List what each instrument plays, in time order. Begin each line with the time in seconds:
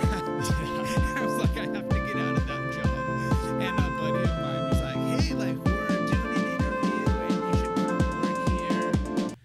Already playing: ambient pad D3 A3 C4 F4 C5, melodica A4
0.03 tine electric piano A3 D4 F4 A4, kick, snare
0.26 tine electric piano A3 D4 F4 C5
0.38 melodica C5
0.50 melodica C5, kick, snare
0.61 tine electric piano A3 D4 F4 C5
0.97 tine electric piano A3 D4 F4 C5, kick, snare
1.20 tine electric piano A3 D4 F4 C5
1.44 kick, snare
1.55 tine electric piano A3 D4 F4 C5
1.90 ambient pad C2 E3 A3 A4, tine electric piano C3 A3 C4 E4 C5, melodica D5, kick, snare
2.14 tine electric piano C3 A3 C4 E4 A4
2.37 melodica C5, kick, snare
2.49 tine electric piano C3 A3 C4 E4 C5, melodica D5
2.84 tine electric piano C3 A3 C4 E4 C5, melodica C5, kick, snare
2.96 melodica C5
3.07 tine electric piano C3 A3 C4 E4 C5
3.31 melodica A4, kick, snare
3.43 tine electric piano C3 A3 C4 E4 C5
3.66 melodica C5
3.77 tine electric piano C3 A3 C4 E4 G4, kick, snare
4.01 tine electric piano C3 A3 C4 E4 C5
4.13 melodica D5
4.25 melodica E5, kick, snare
4.36 tine electric piano C3 A3 C4 E4 C5
4.71 tine electric piano C3 A3 C4 E4 C5, kick, snare
4.95 tine electric piano C3 A3 C4 E4 A4
5.19 kick, snare
5.30 tine electric piano C3 A3 C4 E4 C5
5.65 ambient pad F3 D4 A4 C5, tine electric piano A3 D4 F4 C5, melodica D5, kick, snare
5.89 tine electric piano A3 D4 F4 D5, snare
6.12 melodica C5, kick, snare
6.24 tine electric piano A3 D4 F4 A4, melodica D5
6.36 snare
6.59 tine electric piano A3 D4 F4 C5, melodica C5, kick, snare
6.71 melodica C5
6.83 tine electric piano A3 D4 F4 G4, snare
7.06 melodica A4, kick, snare
7.17 tine electric piano A3 D4 F4 C5
7.30 snare
7.41 melodica A4
7.53 tine electric piano A3 D4 F4 C5, ambient pad D5, kick, snare, closed hi-hat
7.65 closed hi-hat
7.76 tine electric piano A3 D4 F4 C5, snare
7.88 melodica C5, closed hi-hat
8.00 melodica C5, kick, snare, closed hi-hat
8.12 tine electric piano A3 D4 F4 C5, closed hi-hat
8.23 snare
8.35 closed hi-hat
8.46 tine electric piano A3 D4 F4 C5, kick, snare, closed hi-hat
8.59 closed hi-hat
8.70 tine electric piano A3 D4 F4 C5, snare
8.82 closed hi-hat
8.93 kick, snare, closed hi-hat
9.05 tine electric piano A3 D4 F4 C5, closed hi-hat
9.17 snare
9.29 closed hi-hat